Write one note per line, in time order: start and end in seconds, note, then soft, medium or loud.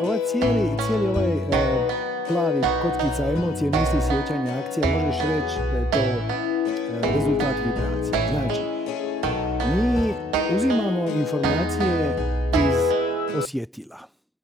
0.00 0.41 E3 medium
0.00 0.49 G#3 medium
0.00 0.41 G#3 medium
0.00 0.49 E4 medium
0.05 0.42 B3 medium
0.05 0.40 E4 medium
0.05 0.40 B4 medium
0.41 1.12 A1 loud
0.41 1.52 E3 medium
0.41 0.76 A3 medium
0.41 0.77 C#4 medium
0.41 0.78 E4 medium
0.41 0.78 B4 medium
0.77 1.15 A3 medium
0.77 1.15 C#4 medium
0.77 1.59 C#4 medium
0.77 1.15 E4 medium
0.77 1.13 B4 medium
1.14 1.50 F#2 medium
1.14 1.53 C#4 soft
1.14 1.52 E4 medium
1.14 1.51 B4 medium
1.52 1.87 B1 medium
1.52 1.89 B2 medium
1.52 3.72 D#3 medium
1.52 1.89 D#3 medium
1.52 1.89 F#3 medium
1.52 1.89 B3 medium
1.52 1.89 D#4 medium
1.52 2.63 F#4 medium
1.52 1.88 B4 medium
1.89 2.24 F#3 soft
1.89 2.63 B3 medium
1.89 2.25 B3 soft
1.89 2.26 D#4 medium
1.89 2.26 B4 medium
2.25 2.62 F#3 medium
2.25 2.62 B3 medium
2.25 2.62 D#4 medium
2.25 2.62 B4 medium
2.63 3.32 B1 medium
2.63 3.00 B2 medium
2.63 3.00 D#3 medium
2.63 2.98 F#3 medium
2.63 4.03 B3 medium
2.63 2.99 B3 medium
2.63 2.99 D#4 medium
2.63 2.98 D#4 medium
2.63 3.73 F#4 medium
2.63 2.99 B4 medium
2.99 3.36 F#3 medium
2.99 3.36 B3 medium
2.99 3.80 D#4 medium
2.99 3.35 D#4 medium
2.99 3.34 B4 medium
3.35 3.71 F#2 medium
3.35 3.73 F#3 soft
3.35 3.73 B3 soft
3.35 3.73 D#4 medium
3.35 3.72 B4 medium
3.73 4.08 B1 medium
3.73 4.09 B2 medium
3.73 4.09 D#3 medium
3.73 4.82 D#3 medium
3.73 4.10 F#3 medium
3.73 4.10 C#4 medium
3.73 4.09 D#4 medium
3.73 4.91 F#4 medium
3.73 4.08 B4 medium
4.09 4.45 F#3 soft
4.09 4.90 B3 medium
4.09 4.46 C#4 soft
4.09 4.46 D#4 medium
4.09 4.46 B4 medium
4.46 4.82 F#3 medium
4.46 4.83 C#4 medium
4.46 4.83 D#4 medium
4.46 4.82 B4 medium
4.82 5.53 E2 medium
4.82 5.92 E3 medium
4.82 5.20 E3 medium
4.82 5.18 F#3 medium
4.82 5.19 B3 medium
4.82 5.19 F#4 medium
4.82 5.19 G#4 medium
5.19 5.56 F#3 medium
5.19 5.56 B3 medium
5.19 6.00 B3 medium
5.19 5.56 F#4 medium
5.19 5.55 G#4 medium
5.56 5.91 B1 medium
5.56 5.93 B3 soft
5.56 5.93 F#4 soft
5.56 5.93 G#4 medium
5.92 6.28 A1 medium
5.92 7.02 E3 medium
5.92 6.29 A3 medium
5.92 6.30 C#4 medium
5.92 7.10 E4 medium
5.92 6.30 E4 medium
5.92 6.28 B4 medium
6.29 7.10 B3 medium
6.29 6.65 C#4 soft
6.29 6.67 E4 soft
6.29 6.66 B4 medium
6.65 7.02 A3 medium
6.65 7.03 C#4 medium
6.65 7.03 E4 medium
6.65 7.02 B4 medium
7.03 7.73 G#1 medium
7.03 7.41 G#2 medium
7.03 8.12 E3 medium
7.03 7.40 E3 medium
7.03 7.38 G#3 medium
7.03 7.39 B3 medium
7.03 7.40 D#4 medium
7.03 7.39 G#4 medium
7.39 7.76 G#3 medium
7.39 8.21 B3 medium
7.39 7.77 B3 medium
7.39 7.76 D#4 medium
7.39 7.74 G#4 medium
7.76 8.11 B1 medium
7.76 8.12 G#3 soft
7.76 8.13 B3 soft
7.76 8.13 D#4 medium
7.76 8.13 G#4 medium
8.13 8.48 A1 medium
8.13 9.23 E3 medium
8.13 8.50 A3 medium
8.13 8.50 C#4 medium
8.13 9.31 E4 medium
8.13 8.49 E4 medium
8.13 8.48 G#4 medium
8.49 9.30 G#3 medium
8.49 8.86 C#4 soft
8.49 8.87 E4 soft
8.49 8.86 G#4 medium
8.86 9.23 A3 medium
8.86 9.23 C#4 medium
8.86 9.23 E4 medium
8.86 9.22 G#4 medium
9.23 9.93 B1 loud
9.23 9.61 B2 medium
9.23 10.32 D#3 medium
9.23 9.61 D#3 medium
9.23 9.58 F#3 medium
9.23 9.59 B3 medium
9.23 9.60 D#4 medium
9.23 9.60 A4 medium
9.60 9.97 F#3 medium
9.60 10.41 B3 medium
9.60 9.97 B3 medium
9.60 9.97 D#4 medium
9.60 9.95 A4 medium
9.96 10.32 D#2 medium
9.96 10.33 F#3 soft
9.96 10.33 B3 soft
9.96 10.33 D#4 medium
9.96 10.33 A4 medium
10.33 10.68 E2 medium
10.33 12.53 D#3 medium
10.33 10.70 E3 medium
10.33 10.70 G#3 medium
10.33 10.71 B3 medium
10.33 11.43 D#4 medium
10.33 10.71 D#4 medium
10.33 10.69 G#4 medium
10.70 11.42 G#3 soft
10.70 11.06 B3 soft
10.70 11.07 D#4 medium
10.70 11.07 G#4 medium
11.06 11.43 G#3 medium
11.06 11.43 B3 medium
11.06 11.42 D#4 medium
11.06 11.42 G#4 medium
11.43 12.13 E2 medium
11.43 11.81 E3 medium
11.43 12.61 G#3 medium
11.43 11.79 G#3 medium
11.43 11.79 B3 medium
11.43 11.80 B3 medium
11.43 11.80 D#4 medium
11.43 12.54 D#4 medium
11.43 11.80 G#4 medium
11.80 12.17 G#3 medium
11.80 12.61 B3 medium
11.80 12.18 B3 medium
11.80 12.18 D#4 medium
11.80 12.16 G#4 medium
12.17 12.52 B1 medium
12.17 12.54 B3 soft
12.17 12.55 D#4 medium
12.17 12.54 G#4 medium
12.53 12.89 E2 medium
12.53 13.45 E3 medium
12.53 12.91 E3 medium
12.53 12.91 G#3 medium
12.53 12.91 B3 medium
12.53 13.45 E4 medium
12.53 12.91 E4 medium
12.53 13.45 G#4 loud
12.53 13.45 B4 medium
12.53 12.90 B4 medium
12.53 13.45 G#5 medium
12.53 13.45 E6 medium
12.90 13.45 G#3 soft
12.90 13.27 B3 soft
12.90 13.28 E4 soft
12.90 13.27 B4 medium
13.28 13.45 G#3 medium
13.28 13.45 B3 medium
13.28 13.45 E4 medium
13.28 13.45 B4 medium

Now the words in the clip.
Ova cijeli, cijeli ovaj e, plavi kockica emocije, misli, sjećanja, akcija, možeš reći da je to e, rezultat vibracije. Znači, mi uzimamo informacije iz osjetila.